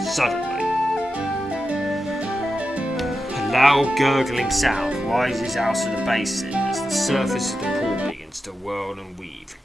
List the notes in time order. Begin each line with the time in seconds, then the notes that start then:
0.03 F3 C4 E4 F4 A4 E5
0.23 F4 F5
0.42 F3 C4 F4 A4 G5
0.57 F3 C4 F4 A4 A5
0.97 C4 F4 A4 F5
1.13 G2 D3 A3 B3 D4 G4 A4 G5
1.50 A3 B3 D4 E4 A4 E5
1.67 G2 D3 A3 B3 D4 A4 D5
2.04 B3 D4 A4 D5
2.08 A3
2.21 A2 E3 A3 C4 E4 G4 A4 G5
2.41 E4 E5
2.58 A3 C4 E4 A4 D5
2.75 A2 E3 A3 C4 E4 A4 C5
2.94 B3 B4
3.12 A3 C4 E4 A4 C5
3.28 A3 C4 F4 G4 A4 G5
3.50 F5
3.65 A3 C4 F4 A4 A5
3.82 A3 C4 F4 A4 A5
4.19 C4 F4 A4
4.36 G2 D3 F3 C4 D4 G4 G5
4.72 F3 C4 D4 G4 D5
4.91 G2 D3 F3 B3 C4 F4 G4 C5
5.11 B3 B4
5.28 F3 B3 D4 F4 G4 D5
5.44 C3 G3 C4 E4 G4 E5
5.81 G3 C4 E4 G4
5.96 C3 G3 C4 E4 G4
6.34 C4 E4 G4
6.51 C3 G3 C4 E4 G4 G5
6.56 G4
6.72 E4 E5
6.90 G3 C4 D4 E4 G4 D5
7.07 C3 G3 C4 E4 G4 C5
7.28 B3 B4
7.45 C4 E4 G4 C5
7.61 G2 D3 G3 B3 D4 G4 D5
7.82 E4 E5
7.98 G3 B3 D4 G4 D5
8.09 A5